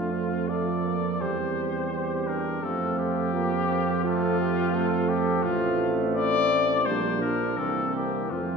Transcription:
Already playing: tuba F2, trombone A3, french horn D4, trumpet F4, flugelhorn F4
0.11 french horn C4
0.48 trombone F3, french horn A3, flugelhorn A4, trumpet D5
0.85 french horn A#3
1.21 tuba E2, trombone G3, french horn C4, flugelhorn G4, trumpet C5
1.92 french horn C4, flugelhorn G4
2.27 french horn D4, trumpet A#4
2.63 tuba F2, trombone A3, french horn C4, flugelhorn F4, trumpet A4
2.98 trumpet G4
3.33 trombone A#3, french horn C4, flugelhorn F4
3.70 trombone C4
4.04 french horn A3, trumpet F4, flugelhorn A4
4.39 flugelhorn G4
4.74 trombone A3, french horn C4, flugelhorn A4
5.08 trumpet G4
5.43 tuba A1, trombone A3, french horn C4, trumpet F4, flugelhorn F4
6.16 flugelhorn E4, trumpet D5
6.85 tuba A#1, trombone G3, french horn A#3, flugelhorn D4, trumpet C5
7.21 trombone F3, trumpet A#4
7.57 tuba C2, trombone E3, french horn A#3, flugelhorn C4, trumpet A4
7.94 trumpet G4
8.31 tuba F2, trombone F3, french horn A3, flugelhorn C4, trumpet F4

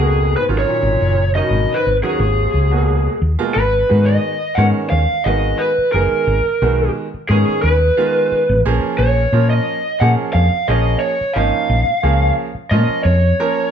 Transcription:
Already playing: fingered electric bass C#2, bass clarinet F2, lead electric guitar G#4
0.00 grand piano B2 G#3 A#3 F#4
0.37 bass clarinet G#2, lead electric guitar B4
0.49 fingered electric bass G#1, grand piano D#3 F#3 C#4 F4
0.58 lead electric guitar C#5
0.63 bass clarinet A#2
0.83 fingered electric bass G#1
1.01 fingered electric bass F#1
1.35 bass clarinet B2, grand piano D#3 F#3 C#4 D#4, lead electric guitar D#5
1.51 fingered electric bass G#1
1.74 bass clarinet G#2, lead electric guitar B4
1.86 fingered electric bass G#1
2.03 grand piano D#3 F#3 C#4 F#4, lead electric guitar G#4
2.07 bass clarinet D#2
2.20 fingered electric bass G#1
2.54 fingered electric bass C#2
2.71 grand piano B2 G#3 A#3 F#4
3.22 fingered electric bass D#2
3.39 grand piano B2 G#3 A#3 F4
3.54 fingered electric bass G#1, lead electric guitar B4
3.89 fingered electric bass G#2, grand piano D#3 G#3 B3 F#4
4.05 lead electric guitar D#5
4.55 fingered electric bass G#2, grand piano D#3 G#3 B3 C#4, lead electric guitar F#5
4.90 fingered electric bass D#2, lead electric guitar F5
5.24 fingered electric bass G#1, grand piano D#3 G#3 B3 F#4, lead electric guitar D#5
5.58 lead electric guitar B4
5.78 muted fingered electric bass stroke
5.92 fingered electric bass F#1, grand piano D#3 G#3 B3 G#4, lead electric guitar A#4
6.27 fingered electric bass G#1
6.62 fingered electric bass B1, grand piano D#3 G#3 B3 F#4
7.14 muted fingered electric bass stroke
7.29 fingered electric bass G#2, grand piano D#3 G#3 B3 C#4, lead electric guitar G#4
7.48 muted fingered electric bass stroke
7.62 fingered electric bass D#2, lead electric guitar B4
7.97 grand piano D#3 G#3 B3 F4
8.32 muted fingered electric bass stroke
8.49 fingered electric bass A1
8.65 fingered electric bass A#1, grand piano F3 A#3 C#4 G#4
8.98 fingered electric bass A#1, lead electric guitar C#5
9.32 fingered electric bass A#2, grand piano F3 A#3 C#4 F4
9.50 lead electric guitar D#5
10.00 fingered electric bass A#2, grand piano F3 A#3 C#4 G#4, lead electric guitar F#5
10.33 fingered electric bass F2, lead electric guitar F5
10.53 muted fingered electric bass stroke
10.68 fingered electric bass A#1, grand piano F3 A#3 C#4 G#4, lead electric guitar D#5
10.99 lead electric guitar C#5
11.21 muted fingered electric bass stroke
11.34 fingered electric bass G#1, grand piano F3 A#3 C#4 D#4, lead electric guitar F5
11.54 muted fingered electric bass stroke
11.69 fingered electric bass A#1
11.88 muted fingered electric bass stroke
12.03 fingered electric bass C#2, grand piano F3 A#3 C#4 G#4
12.55 muted fingered electric bass stroke
12.71 fingered electric bass A#2, grand piano F3 A#3 C#4 F4, lead electric guitar D#5
12.89 muted fingered electric bass stroke
13.04 fingered electric bass F2, lead electric guitar C#5
13.40 grand piano F3 A#3 C#4 A#4

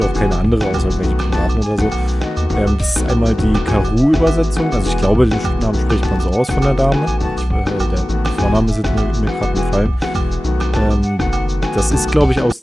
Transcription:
Already playing: grand piano E3 G#3 B3 F#4, flute F#5
0.01 sub bass F#1, high agogo, shaker
0.14 sub bass E1, grand piano E3 G#3 B3 F#4, flute G#5, shaker
0.31 high agogo, shaker
0.45 kick
0.60 grand piano E3 G#3 B3 F#4, flute F#5, cross-stick, shaker
0.73 sub bass E1, kick, high agogo, low woodblock, shaker
0.90 shaker
1.03 sub bass B1, grand piano D#3 A3 B3 F#4, shaker
1.19 cross-stick, high agogo, shaker
1.32 grand piano D#3 A3 B3 F#4, flute A5, kick, cross-stick, shaker
1.49 high agogo, shaker
1.62 flute G#5, shaker
1.78 sub bass B1, grand piano D#3 A3 B3 F#4, flute F#5, kick, cross-stick, shaker
1.91 high agogo, low woodblock, shaker
2.08 shaker
2.20 grand piano D#3 A3 B3 F#4, flute D#5, cross-stick, shaker
2.37 sub bass D#2, high agogo, shaker
2.50 grand piano D#3 A3 B3 F#4, flute F#5, kick, shaker
2.66 sub bass C#2, high agogo, shaker
2.80 flute D#5, kick, open hi-hat
2.95 sub bass B1, grand piano D#3 A3 B3 F#4, cross-stick, shaker
3.09 sub bass B1, high agogo, low woodblock, shaker
3.26 shaker
3.38 sub bass D#1, grand piano D#3 A3 B3 F#4, kick, mid tom, shaker
3.54 cross-stick, high agogo, shaker
3.68 sub bass E1, grand piano E3 G#3 B3 F#4, flute G#5, kick, cross-stick, shaker
3.84 high agogo, shaker
3.97 flute E5, shaker
4.13 sub bass G#1, grand piano E3 G#3 B3 F#4, flute E5, kick, cross-stick, shaker
4.27 high agogo, low woodblock, shaker
4.43 shaker
4.56 grand piano E3 G#3 B3 F#4, flute F#5, cross-stick
4.72 sub bass F#1, high agogo, shaker
4.85 sub bass E1, grand piano E3 G#3 B3 F#4, flute G#5, shaker
5.02 high agogo, shaker
5.15 kick
5.31 grand piano E3 G#3 B3 F#4, flute F#5, cross-stick, shaker
5.44 sub bass E1, kick, high agogo, low woodblock, shaker
5.61 shaker
5.73 sub bass B1, grand piano D#3 A3 B3 F#4, shaker
5.90 cross-stick, high agogo, shaker
6.03 grand piano D#3 A3 B3 F#4, flute A5, kick, cross-stick, shaker
6.20 high agogo, shaker
6.32 flute F#5, shaker
6.48 sub bass F#1, grand piano D#3 A3 B3 F#4, flute F#5, kick, cross-stick, shaker
6.62 high agogo, low woodblock, shaker
6.78 shaker
6.91 grand piano D#3 A3 B3 F#4, flute G#5, cross-stick
7.07 sub bass A1, high agogo, shaker
7.20 sub bass B1, grand piano D#3 A3 B3 F#4, flute A5, kick, shaker
7.37 high agogo, shaker
7.50 flute F#5, kick
7.66 grand piano D#3 A3 B3 F#4, cross-stick, shaker
7.79 sub bass A1, high agogo, low woodblock, shaker
7.96 shaker
8.09 sub bass A1, grand piano D#3 A3 B3 F#4, shaker
8.25 cross-stick, high agogo, shaker
8.38 sub bass E1, grand piano E3 G#3 B3 F#4, flute G#5, kick, cross-stick, shaker
8.55 high agogo, shaker
8.68 flute E5, shaker
8.84 sub bass G#1, grand piano E3 G#3 B3 F#4, flute E5, kick, cross-stick, shaker
8.97 high agogo, low woodblock, shaker
9.14 shaker
9.26 grand piano E3 G#3 B3 F#4, flute F#5, cross-stick
9.42 sub bass F#1, high agogo, shaker
9.56 sub bass E1, grand piano E3 G#3 B3 F#4, flute G#5, shaker
9.72 high agogo, shaker
9.86 kick
10.01 grand piano E3 G#3 B3 F#4, flute F#5, cross-stick, shaker
10.14 sub bass E1, kick, high agogo, low woodblock, shaker
10.31 shaker
10.44 sub bass B1, grand piano D#3 A3 B3 F#4, shaker
10.60 cross-stick, high agogo, shaker
10.73 grand piano D#3 A3 B3 F#4, flute A5, kick, cross-stick, shaker
10.90 high agogo, shaker
11.03 flute F#5, shaker
11.19 sub bass F#1, grand piano D#3 A3 B3 F#4, flute F#5, kick, cross-stick, shaker
11.32 high agogo, low woodblock, shaker
11.49 shaker
11.62 grand piano D#3 A3 B3 F#4, flute G#5, cross-stick, shaker
11.78 sub bass A1, high agogo, shaker
11.91 sub bass B1, grand piano D#3 A3 B3 F#4, flute A5, kick, shaker
12.08 high agogo, shaker
12.21 flute F#5, kick, open hi-hat
12.36 grand piano D#3 A3 B3 F#4, cross-stick, shaker

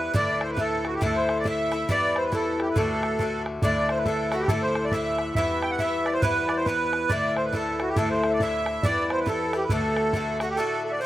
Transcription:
Already playing: upright bass E2, bouzouki G2 E3 B3 E4, accordion B4, flute B4, harp B4 D5 E5 F#5
0.14 upright bass D2, bouzouki A2 D3 A3 E4, flute D5, accordion D5, harp D5, bodhran
0.41 flute C5, harp C5, accordion C5, bodhran
0.50 harp B4, flute B4, accordion B4
0.56 bouzouki A2 D3 A3 E4, harp A4, flute A4, accordion A4, bodhran
0.85 harp F#4, flute F#4, accordion F#4, bodhran
0.94 harp G4, flute G4, accordion G4
1.01 upright bass D2, bouzouki A2 D3 A3 E4, harp A4, flute A4, accordion A4, bodhran
1.15 harp C5, flute C5, accordion C5
1.29 bodhran
1.37 harp D5, flute D5, accordion D5
1.44 bouzouki A2 D3 A3 E4, harp E5, flute E5, bodhran
1.48 accordion E5
1.72 bouzouki D3 A3 E4, bodhran
1.85 bouzouki G2, flute E5, bodhran
1.89 upright bass E2, bouzouki E3 B3 E4, flute D5, harp D5, accordion D5
2.15 flute C5, harp C5, accordion C5, bodhran
2.24 flute B4, harp B4, accordion B4
2.32 bouzouki G2 E3 B3 E4, flute A4, harp A4, accordion A4, bodhran
2.60 flute G4, harp G4, accordion G4, bodhran
2.67 flute B4, harp B4, accordion B4
2.74 upright bass D2, bouzouki A2 D3 A3 F#4, flute A4, harp A4, accordion A4, bodhran
3.03 bodhran
3.19 bouzouki A2 D3 A3 F#4, bodhran
3.46 bodhran
3.61 upright bass D2, bouzouki A2 D3 A3 E4, flute D5, accordion D5, harp D5, bodhran
3.89 flute C5, harp C5, accordion C5, bodhran
3.97 harp B4, accordion B4, flute B4
4.05 bouzouki A2 D3 A3 E4, harp A4, flute A4, accordion A4, bodhran
4.32 bouzouki D3 A3 E4, flute F#4, harp F#4, accordion F#4, bodhran
4.41 harp G4, accordion G4
4.48 upright bass D2, bouzouki A2 D3 A3 E4, accordion A4, flute A4, harp A4, bodhran
4.62 harp C5, accordion C5, flute C5
4.75 bodhran
4.84 accordion D5, flute D5
4.92 bouzouki A2 D3 A3, accordion E5, flute E5, harp E5, bodhran
4.96 bouzouki E4
5.18 harp F#5, bodhran
5.35 upright bass E2, bouzouki G2 E3 B3 E4, flute E5, accordion E5, harp E5, bodhran
5.63 accordion G5, harp G5, bodhran
5.71 accordion F#5, flute F#5, harp F#5
5.79 bouzouki G2 E3 B3 E4, accordion E5, harp E5, flute E5, bodhran
6.05 accordion D5, flute D5, harp D5, bodhran
6.13 accordion C5, flute C5, harp C5
6.22 upright bass E2, bouzouki G2 E3 B3 E4, accordion B4, flute B4, harp B4, bodhran
6.48 accordion D5, flute D5, harp D5, bodhran
6.57 accordion C5, flute C5, harp C5
6.65 bouzouki G2 E3 B3 E4, accordion B4, flute B4, harp B4, bodhran
6.93 bodhran
7.09 upright bass D2, bouzouki A2 D3 A3 E4, accordion D5, flute D5, harp D5, bodhran
7.37 accordion C5, flute C5, harp C5, bodhran
7.45 harp B4, accordion B4, flute B4
7.53 bouzouki A2 D3 A3 E4, harp A4, flute A4, accordion A4, bodhran
7.80 harp F#4, accordion F#4, bodhran
7.88 harp G4, flute G4, accordion G4
7.96 upright bass D2, bouzouki A2 D3 A3 E4, harp A4, accordion A4, flute A4, bodhran
8.10 flute C5, harp C5, accordion C5
8.24 bodhran
8.31 flute D5, harp D5, accordion D5 E5
8.39 bouzouki A2 D3 A3, flute E5, harp E5, accordion E5, bodhran
8.43 bouzouki E4
8.66 bodhran
8.83 upright bass E2, bouzouki G2 E3 B3 E4, flute D5, accordion D5, harp D5, bodhran
9.10 flute C5, harp C5, accordion C5, bodhran
9.19 harp B4, accordion B4
9.26 bouzouki G2 E3 B3 E4, flute A4, harp A4, accordion A4, bodhran
9.53 bouzouki E3 B3 E4, flute G4, harp G4, accordion G4, bodhran
9.61 flute B4, harp B4, accordion B4
9.69 upright bass D2, bouzouki A2 D3 A3 F#4, flute A4, harp A4, accordion A4, bodhran
9.97 bodhran
10.13 bouzouki A2 D3 A3 F#4, bodhran
10.40 bouzouki A3 F#4, accordion F#4, bodhran
10.44 bouzouki D3
10.50 accordion G4
10.56 bouzouki A2 D3 A3 F#4, accordion A4
10.84 accordion A4
10.90 accordion D5 E5
11.00 bouzouki A2 D3, accordion C5

